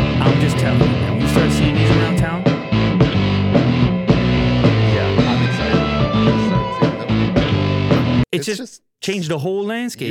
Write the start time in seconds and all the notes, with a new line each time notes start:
Already playing: D3 A3 D4
0.12 E1 E2 B2
0.25 E1 E2 B2 E3, snare, crash
0.52 E1 E2 B2
0.66 E1 E2 B2
0.79 E1 E2 B2, kick, snare, crash
0.94 E1 E2 B2
1.08 muted distorted electric guitar stroke, muted picked electric bass stroke
1.20 D2 D3 A3 D4
1.36 snare, crash
1.62 muted distorted electric guitar stroke, muted picked electric bass stroke, kick
1.75 A1 A2 E3 A3
1.90 kick, snare, crash
2.18 kick
2.46 snare, crash
2.72 A1 A2 E3
2.87 muted distorted electric guitar stroke, muted picked electric bass stroke
3.01 kick, snare, crash
3.14 G1 G2 D3 G3
3.54 E1 E2 B2, snare, crash
3.66 E1 E2 B2
3.81 muted distorted electric guitar stroke, muted picked electric bass stroke, kick
4.08 B1 B2 F#3 B3, kick, snare, crash
4.37 kick
4.62 A1 A2 E3 A3, snare, crash
4.89 G1 G2 D3 G3
5.17 E1 E2 B2, kick, snare, crash
5.31 E1 E2 B2
5.45 G5, muted distorted electric guitar stroke, muted picked electric bass stroke
5.57 D2 D3 A3 D4
5.73 E5, snare, crash
6.00 D5, muted distorted electric guitar stroke, muted picked electric bass stroke, kick
6.13 A1 A2 E3 A3
6.27 B4, kick, snare, crash
6.55 kick
6.82 snare, crash
7.09 A1 A2 E3
7.23 muted picked electric bass stroke, muted distorted electric guitar stroke
7.36 kick, snare, crash
7.50 G1 G2 D3 G3
7.91 E1 E2 B2, snare, crash
8.04 E1 E2 B2
8.17 muted distorted electric guitar stroke, muted picked electric bass stroke, kick